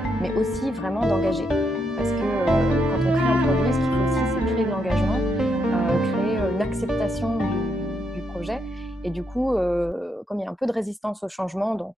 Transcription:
X:1
M:5/4
L:1/16
Q:1/4=123
K:Gdor
V:1 name="Marimba"
A,2 A4 D2 B2 D2 G2 B,2 B4 | A,2 A4 C2 A2 C2 F2 A,2 A4 | A,2 A4 D2 B2 D2 G2 B,2 B4 | [G,B,DG]16- [G,B,DG]4 |]
V:2 name="Soft synth lead"
A,8 E4 D8 | E16- E4 | D4 C2 B,2 C2 B,6 D4 | D16- D4 |]
V:3 name="Cello"
B,8 z8 B,2 C2- | C2 D2 E2 F2 D2 C6 B,2 A, G,- | G,16 z4 | z16 z4 |]
V:4 name="Upright bass" clef=bass
G,,,4 D,,4 G,,,4 D,,4 G,,,4 | F,,,4 C,,4 F,,,4 C,,4 D,,4 | G,,,4 D,,4 G,,,4 D,,2 B,,,2 A,,,2 G,,,2 | G,,,16- G,,,4 |]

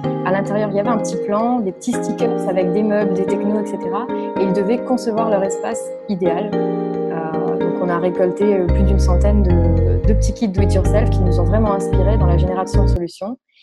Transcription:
X:1
M:4/4
L:1/16
Q:1/4=111
K:Cm
V:1 name="Marimba"
c z2 c z2 c c B z c z3 A z | B z2 B z2 B B A z B z B z A z | c z2 c z2 c c B z c z3 A z | B z2 B z2 B B A z B z B z A z |
c z2 c z2 c c B z c z3 A z | B z2 B z2 B B A z B z B z A z |]
V:2 name="Synth keys"
[E,B,CG]6 [F,CEA]2 z6 [F,CEA]2 | [F,B,DG]6 [F,B,DG]2 [A,CDB]6 [A,CDB]2 | [G,CEB]6 [F,CEA]2 z6 [F,CEA]2 | [F,B,DG]6 [F,B,DG]2 [A,CDB]6 [A,CDB]2 |
[G,CEB]6 [F,CEA]2 z6 [F,CEA]2 | [F,B,DG]6 [F,B,DG]2 [A,CDB]6 [A,CDB]2 |]
V:3 name="Fingered electric bass" clef=bass
z16 | z16 | z16 | z16 |
C,,6 F,,,4 A,,,2 z2 F,,,2 | G,,,6 z2 B,,,2 D,,2 z2 B,,,2 |]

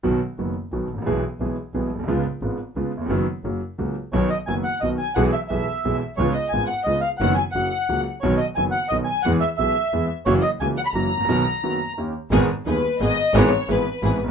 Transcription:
X:1
M:3/4
L:1/16
Q:1/4=176
K:B
V:1 name="Bandoneon"
z12 | z12 | z12 | z12 |
c2 d2 g2 f2 d2 g2 | f2 e2 e6 z2 | c2 d2 g2 f2 d2 ^e2 | f2 g2 f6 z2 |
c2 d2 g2 f2 d2 g2 | f2 e2 e6 z2 | c2 d2 g2 f b a4- | a8 z4 |
[K:G#m] z12 | z12 |]
V:2 name="Violin section"
z12 | z12 | z12 | z12 |
c2 d2 g2 f2 d2 g2 | f2 e2 e6 z2 | c2 d2 g2 f2 d2 ^e2 | f2 g2 f6 z2 |
c2 d2 g2 f2 d2 g2 | f2 e2 e6 z2 | c2 d2 g2 f b a4- | a8 z4 |
[K:G#m] z4 B4 d4 | c4 B6 z2 |]
V:3 name="String section"
z12 | z12 | z12 | z12 |
z12 | z12 | z12 | z12 |
z12 | z12 | z12 | z12 |
[K:G#m] [B,DG]2 z2 [B,DG]2 z2 [B,DG]2 z2 | [B,EG]2 z2 [B,EG]2 z2 [B,EG]2 z2 |]
V:4 name="Grand piano" clef=bass
[B,,,B,,D,F,B,F]2 z2 [F,,,F,,D,F,B,F]2 z2 [B,,,B,,D,F,B,F]2 z/2 G,,,/2 =A,,,/2 ^A,,,/2 | [B,,,B,,E,G,B,G]2 z2 [B,,,B,,E,G,B,G]2 z2 [B,,,B,,E,G,B,G]2 z/2 A,,,/2 B,,,/2 =C,,/2 | [C,,C,G,B,^E]2 z2 [G,,,G,,C,G,B,E]2 z2 [C,,C,G,B,E]2 z/2 D,,/2 =E,,/2 ^E,,/2 | [F,,D,F,B,F]2 z2 [F,,C,F,A,F]2 z2 [C,,C,F,A,F]2 z2 |
[B,,,B,,D,F,B,F]2 z2 [F,,,F,,D,F,B,F]2 z2 [B,,,B,,D,F,B,F]2 z2 | [B,,,B,,E,G,B,G]2 z2 [B,,,B,,E,G,B,G]2 z2 [B,,,B,,E,G,B,G]2 z2 | [C,,C,G,B,^E]2 z2 [G,,,G,,C,G,B,E]2 z2 [C,,C,G,B,E]2 z2 | [F,,D,F,B,F]2 z2 [F,,C,F,A,F]2 z2 [C,,C,F,A,F]2 z2 |
[B,,,B,,D,F,B,F]2 z2 [F,,,F,,D,F,B,F]2 z2 [B,,,B,,D,F,B,F]2 z2 | [E,,E,G,B,G]2 z2 [B,,,B,,E,G,B,G]2 z2 [E,,E,G,B,G]2 z2 | [F,,E,F,A,CF]2 z2 [C,,C,E,A,CF]2 z2 [F,,E,F,A,CF]2 z/2 G,,,/2 =A,,,/2 ^A,,,/2 | [B,,,B,,D,F,B,F]2 z2 [F,,,F,,D,F,B,F]2 z2 [D,,D,A,C=G]2 z2 |
[K:G#m] [G,,,G,,D,G,B,G]2 z2 [D,,,D,,D,G,B,G]2 z2 [G,,,G,,D,G,B,G]2 z2 | [G,,,G,,E,G,B,G]2 z2 [G,,,G,,E,G,B,G]2 z2 [G,,,G,,E,G,B,G]2 z/2 =G,,,/2 z |]
V:5 name="Double bass" clef=bass
B,,,2 z2 F,,,2 z2 B,,,2 =A,,,2 | B,,,2 z2 B,,,2 z2 B,,,2 B,,,2 | C,,2 z2 G,,,2 z2 C,,2 z2 | F,,,2 z2 F,,,2 z2 C,,2 z2 |
B,,,2 z2 F,,,2 z2 B,,,2 z2 | B,,,2 z2 B,,,2 z2 B,,,2 z2 | C,,2 z2 G,,,2 z2 C,,2 z2 | F,,,2 z2 F,,,2 z2 C,,2 z2 |
B,,,2 z2 F,,,2 z2 B,,,2 z2 | E,,2 z2 B,,,2 z2 E,,2 z2 | F,,,2 z2 C,,2 z2 F,,,2 z2 | z12 |
[K:G#m] G,,,2 z2 D,,2 z2 G,,,2 z2 | G,,,2 z2 G,,,2 z2 G,,,2 G,,,2 |]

